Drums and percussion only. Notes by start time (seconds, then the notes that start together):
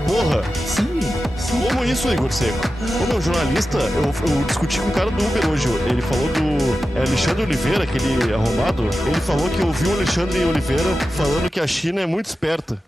0.08 open hi-hat
0.32 kick
0.44 clap
0.55 open hi-hat
0.78 kick, clap
1.01 open hi-hat
1.25 kick
1.48 open hi-hat
1.71 kick, clap
1.94 open hi-hat
2.18 kick
2.30 clap
2.41 open hi-hat
2.64 kick, clap
2.87 open hi-hat
3.11 kick
3.34 open hi-hat
3.57 kick, clap
3.80 open hi-hat
4.04 kick
4.16 clap
4.27 open hi-hat
4.50 kick, clap
4.73 open hi-hat
4.97 kick
5.20 open hi-hat
5.43 kick, clap
5.66 open hi-hat
5.90 kick
6.02 clap
6.13 open hi-hat
6.36 kick, clap
6.60 open hi-hat
6.83 kick
7.06 open hi-hat
7.29 kick, clap
7.53 open hi-hat
7.76 kick
7.88 clap
7.99 open hi-hat
8.22 kick, clap
8.46 open hi-hat
8.69 kick
8.92 open hi-hat
9.15 kick, clap
9.39 open hi-hat
9.62 kick
9.74 clap
9.85 open hi-hat
10.08 kick, clap
10.32 open hi-hat
10.55 kick
10.78 open hi-hat
11.01 kick, clap
11.25 open hi-hat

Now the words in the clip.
Porra, Sim, sim. como isso, Igor Seco? Ô, meu jornalista, eu, eu discuti com um cara do Uber hoje. Ele falou do é Alexandre Oliveira, aquele arrombado. Ele falou que ouviu o Alexandre Oliveira falando que a China é muito esperta.